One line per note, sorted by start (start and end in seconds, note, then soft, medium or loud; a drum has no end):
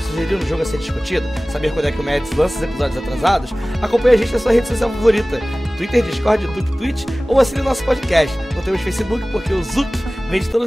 0.00 0.10 A1 loud
0.00 1.80 A3 medium
0.00 1.80 C#4 medium
0.00 1.80 E4 medium
0.00 0.18 A4 loud
0.00 1.80 A4 medium
0.06 0.14 C#6 medium
0.17 0.34 A1 loud
0.17 0.42 B4 medium
0.17 0.26 A5 medium
0.29 0.38 E5 medium
0.41 0.58 A1 medium
0.41 0.86 A4 medium
0.41 kick loud
0.41 snare loud
0.53 0.61 C#4 medium
0.65 0.82 A1 loud
0.65 0.73 A3 medium
0.77 0.85 E3 medium
0.89 1.06 A1 loud
0.89 1.35 C#5 loud
0.89 0.97 E6 loud
0.89 kick loud
1.01 1.09 C#6 medium
1.13 1.38 B1 medium
1.13 1.21 A5 medium
1.37 1.62 A1 loud
1.37 1.45 E4 medium
1.37 1.86 C#5 loud
1.37 kick loud
1.37 snare loud
1.49 1.57 C#4 medium
1.60 1.77 F#1 medium
1.60 1.69 A3 medium
1.72 1.81 E3 medium
1.84 2.01 E1 loud
1.84 3.48 A3 medium
1.84 3.48 B3 medium
1.84 3.48 E4 medium
1.84 3.23 E4 medium
1.84 3.48 A4 medium
1.84 1.92 E6 loud
1.84 kick loud
1.96 2.04 B5 medium
2.08 2.25 E1 medium
2.08 2.16 A5 medium
2.20 2.28 E5 medium
2.32 2.48 E1 loud
2.32 kick loud
2.32 snare loud
2.44 2.52 B3 medium
2.56 2.72 E1 loud
2.56 2.64 A3 medium
2.68 2.76 E3 medium
2.79 2.96 E1 loud
2.79 2.88 E6 loud
2.79 kick loud
2.91 3.00 B5 medium
3.03 3.20 F#1 medium
3.03 3.11 A5 medium
3.27 3.44 E1 loud
3.27 3.35 E4 medium
3.27 kick loud
3.27 snare loud
3.39 3.47 B3 medium
3.51 3.84 F#1 loud
3.51 3.59 A3 medium
3.51 5.38 A3 medium
3.51 5.38 C#4 medium
3.51 5.38 F#4 medium
3.51 5.38 A4 medium
3.63 3.71 F#3 medium
3.75 3.98 C#5 loud
3.75 3.83 F#6 loud
3.75 kick loud
3.87 3.95 C#6 medium
3.99 4.15 F#1 loud
3.99 4.21 B4 loud
3.99 4.07 A5 medium
4.11 4.19 F#5 medium
4.22 4.39 F#1 medium
4.22 4.72 C#5 loud
4.22 kick loud
4.22 snare loud
4.34 4.42 C#4 medium
4.46 4.63 F#1 loud
4.46 4.54 A3 medium
4.58 4.66 F#3 medium
4.70 4.87 F#1 loud
4.70 5.14 A4 medium
4.70 4.78 F#6 loud
4.70 kick loud
4.82 4.90 C#6 medium
4.94 5.10 F#1 medium
4.94 5.02 A5 medium
5.17 5.34 F#1 loud
5.17 5.26 F#4 medium
5.17 5.41 A4 medium
5.17 kick loud
5.17 snare loud
5.30 5.38 C#4 medium
5.41 5.75 C#2 medium
5.41 5.50 G#3 medium
5.41 7.52 G#3 medium
5.41 7.52 C#4 medium
5.41 7.52 E4 medium
5.41 7.52 G#4 medium
5.41 5.64 G#4 medium
5.53 5.62 E3 medium
5.65 5.88 G#4 medium
5.65 5.73 E6 loud
5.65 kick loud
5.77 5.85 C#6 medium
5.89 6.06 C#2 medium
5.89 6.57 G#4 medium
5.89 5.97 G#5 medium
6.01 6.09 E5 medium
6.13 6.29 C#2 loud
6.13 kick loud
6.13 snare loud
6.25 6.33 C#4 medium
6.37 6.53 C#2 loud
6.37 6.45 G#3 medium
6.48 6.57 E3 medium
6.60 6.77 C#2 loud
6.60 6.69 E6 loud
6.60 kick loud
6.72 6.81 C#6 medium
6.84 7.01 C#2 loud
6.84 6.92 G#5 medium
7.08 7.25 C#2 loud
7.08 7.16 E4 medium
7.08 kick loud
7.08 snare loud
7.20 7.28 C#4 medium
7.32 7.48 G#1 medium
7.32 7.40 G#3 medium
7.44 7.52 E3 medium
7.56 7.72 A1 loud
7.56 9.42 A3 medium
7.56 9.42 C#4 medium
7.56 9.42 E4 medium
7.56 9.42 A4 medium
7.56 7.79 C#5 loud
7.56 7.64 E6 loud
7.56 kick loud
7.67 7.76 C#6 medium
7.79 7.96 A1 loud
7.79 8.02 B4 medium
7.79 7.88 A5 medium
7.91 8.00 E5 medium
8.03 8.20 A1 loud
8.03 8.52 C#5 medium
8.03 kick loud
8.03 snare loud
8.15 8.23 C#4 medium
8.27 8.44 A1 loud
8.27 8.35 A3 medium
8.39 8.47 E3 medium
8.51 8.67 A1 loud
8.51 8.73 A4 medium
8.51 8.59 E6 loud
8.51 kick loud
8.63 8.71 C#6 medium
8.75 9.00 B1 medium
8.75 9.48 B4 loud
8.75 8.83 A5 medium
8.98 9.24 A1 loud
8.98 9.07 E4 medium
8.98 kick loud
8.98 snare loud
9.10 9.19 C#4 medium
9.22 9.39 F#1 loud
9.22 9.30 A3 medium
9.34 9.42 E3 medium
9.46 9.63 E1 loud
9.46 10.53 A3 medium
9.46 10.53 B3 medium
9.46 10.53 E4 medium
9.46 10.53 A4 medium
9.46 9.69 A4 medium
9.46 9.54 E6 loud
9.46 kick loud
9.58 9.66 B5 medium
9.70 9.87 E1 medium
9.70 10.53 A4 medium
9.70 9.78 A5 medium
9.82 9.90 E5 medium
9.94 10.10 E1 loud
9.94 kick loud
9.94 snare loud
10.06 10.14 B3 medium
10.18 10.34 E1 loud
10.18 10.26 A3 medium
10.29 10.38 E3 medium
10.41 10.53 E1 loud
10.41 10.50 E6 loud
10.41 kick loud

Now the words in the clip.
sugerir um jogo a ser discutido, saber quando é que o Mads lança os episódios atrasados? Acompanhe a gente na sua rede social favorita: Twitter, Discord, YouTube, Twitch ou assine nosso podcast. Não temos Facebook porque o Zuck vende todos